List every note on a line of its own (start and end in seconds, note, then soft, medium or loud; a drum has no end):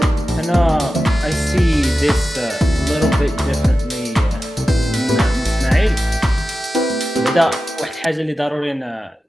0.00 0.50 A#3 medium
0.00 0.50 D#4 medium
0.00 0.51 D#4 medium
0.00 0.51 G4 medium
0.00 0.52 A#4 medium
0.00 0.52 D5 loud
0.00 0.52 A5 medium
0.00 kick loud
0.00 snare loud
0.00 clap loud
0.00 closed hi-hat medium
0.00 ride medium
0.00 tambourine medium
0.17 closed hi-hat soft
0.17 tambourine soft
0.17 high conga medium
0.17 low conga medium
0.28 0.38 A#1 loud
0.28 open hi-hat medium
0.28 ride medium
0.43 closed hi-hat medium
0.43 tambourine medium
0.54 0.86 D2 medium
0.54 0.91 F3 medium
0.54 0.91 A3 medium
0.54 0.91 C4 medium
0.54 0.91 E4 medium
0.54 8.05 A4 medium
0.54 4.64 D5 medium
0.54 kick loud
0.54 closed hi-hat medium
0.54 ride medium
0.54 tambourine medium
0.69 closed hi-hat soft
0.69 tambourine soft
0.69 high conga medium
0.80 snare soft
0.80 open hi-hat loud
0.80 ride medium
0.94 1.02 D2 medium
0.94 2.58 F3 medium
0.94 2.58 A3 medium
0.94 2.58 C4 medium
0.94 2.59 E5 medium
0.94 snare soft
0.94 closed hi-hat soft
0.94 tambourine medium
0.94 high conga medium
1.06 1.59 F4 loud
1.06 kick loud
1.06 snare loud
1.06 clap loud
1.06 closed hi-hat medium
1.06 ride medium
1.06 tambourine medium
1.21 closed hi-hat soft
1.21 ride soft
1.21 tambourine soft
1.32 1.64 D2 medium
1.32 open hi-hat medium
1.32 ride medium
1.47 closed hi-hat medium
1.47 tambourine medium
1.58 1.85 A4 loud
1.58 kick loud
1.58 closed hi-hat medium
1.58 ride medium
1.58 tambourine medium
1.73 2.03 D2 loud
1.73 snare medium
1.73 tambourine soft
1.83 2.52 B4 loud
1.83 open hi-hat loud
1.83 ride medium
1.98 closed hi-hat medium
1.98 tambourine medium
2.09 2.19 D2 medium
2.09 kick loud
2.09 snare loud
2.09 clap loud
2.09 closed hi-hat medium
2.09 ride medium
2.09 tambourine medium
2.24 closed hi-hat soft
2.24 tambourine soft
2.24 low conga medium
2.35 open hi-hat medium
2.35 ride medium
2.50 3.28 A4 loud
2.50 closed hi-hat medium
2.50 tambourine medium
2.61 2.93 D2 loud
2.61 2.98 F3 medium
2.61 2.98 A3 medium
2.61 2.98 C4 medium
2.61 2.98 E4 loud
2.61 kick loud
2.61 closed hi-hat medium
2.61 ride loud
2.61 tambourine medium
2.76 closed hi-hat soft
2.76 tambourine soft
2.76 high conga medium
2.87 open hi-hat loud
2.87 ride medium
3.01 3.09 D2 medium
3.01 4.65 F3 medium
3.01 4.65 A3 medium
3.01 4.65 C4 medium
3.01 4.66 E4 medium
3.01 closed hi-hat medium
3.01 ride soft
3.01 tambourine medium
3.01 high conga medium
3.13 kick loud
3.13 snare loud
3.13 clap loud
3.13 closed hi-hat medium
3.13 ride medium
3.13 tambourine medium
3.28 closed hi-hat soft
3.28 tambourine soft
3.39 3.70 D2 medium
3.39 clap medium
3.39 open hi-hat medium
3.39 ride medium
3.53 snare soft
3.53 closed hi-hat medium
3.53 tambourine medium
3.64 kick loud
3.64 closed hi-hat medium
3.64 ride medium
3.64 tambourine medium
3.79 closed hi-hat soft
3.79 tambourine soft
3.90 open hi-hat loud
3.90 ride medium
4.05 closed hi-hat medium
4.05 tambourine medium
4.16 kick loud
4.16 snare loud
4.16 clap loud
4.16 closed hi-hat medium
4.16 ride medium
4.16 tambourine medium
4.31 closed hi-hat soft
4.31 tambourine soft
4.31 high conga medium
4.31 low conga medium
4.42 open hi-hat medium
4.42 ride medium
4.57 4.64 C2 medium
4.57 closed hi-hat medium
4.57 tambourine medium
4.68 5.00 A1 loud
4.68 5.05 C4 medium
4.68 5.05 E4 medium
4.68 5.05 G4 medium
4.68 5.05 B4 loud
4.68 4.95 C5 loud
4.68 8.05 E5 medium
4.68 8.05 G5 medium
4.68 kick loud
4.68 closed hi-hat medium
4.68 ride medium
4.68 tambourine medium
4.83 closed hi-hat soft
4.83 tambourine soft
4.83 high conga medium
4.94 5.21 B4 loud
4.94 snare medium
4.94 open hi-hat loud
4.94 ride medium
5.08 5.16 A1 loud
5.08 6.72 C4 medium
5.08 6.72 E4 medium
5.08 6.72 G4 medium
5.08 6.72 B4 medium
5.08 snare soft
5.08 closed hi-hat medium
5.08 tambourine medium
5.08 high conga medium
5.20 5.71 A4 loud
5.20 kick loud
5.20 snare loud
5.20 clap loud
5.20 closed hi-hat medium
5.20 ride medium
5.20 tambourine medium
5.34 closed hi-hat soft
5.34 ride soft
5.34 tambourine soft
5.45 5.77 A1 medium
5.45 open hi-hat medium
5.45 ride medium
5.60 closed hi-hat medium
5.60 tambourine medium
5.71 8.05 G4 loud
5.71 kick loud
5.71 closed hi-hat medium
5.71 ride medium
5.71 tambourine medium
5.86 6.16 A1 loud
5.86 snare medium
5.86 tambourine soft
5.97 open hi-hat loud
5.97 ride medium
6.12 closed hi-hat medium
6.12 tambourine medium
6.23 6.32 A1 medium
6.23 kick loud
6.23 snare loud
6.23 clap loud
6.23 closed hi-hat medium
6.23 ride medium
6.23 tambourine medium
6.38 closed hi-hat soft
6.38 tambourine soft
6.38 low conga medium
6.49 open hi-hat medium
6.49 ride medium
6.64 closed hi-hat medium
6.64 tambourine medium
6.75 7.12 C4 medium
6.75 7.12 E4 medium
6.75 7.12 G4 medium
6.75 7.12 B4 loud
6.75 closed hi-hat medium
6.75 ride medium
6.75 tambourine medium
6.90 closed hi-hat soft
6.90 tambourine soft
6.90 high conga medium
7.01 open hi-hat loud
7.01 ride medium
7.15 8.02 C4 medium
7.15 8.02 E4 medium
7.15 8.02 G4 medium
7.15 8.02 B4 medium
7.15 closed hi-hat medium
7.15 ride soft
7.15 tambourine medium
7.15 high conga medium
7.27 snare loud
7.27 clap loud
7.27 closed hi-hat medium
7.27 ride medium
7.27 tambourine medium
7.41 closed hi-hat soft
7.41 tambourine soft
7.52 snare loud
7.52 clap medium
7.52 open hi-hat medium
7.52 ride medium
7.67 closed hi-hat medium
7.67 ride soft
7.67 tambourine medium
7.78 closed hi-hat medium
7.78 ride medium
7.78 tambourine medium
7.93 closed hi-hat soft
7.93 tambourine soft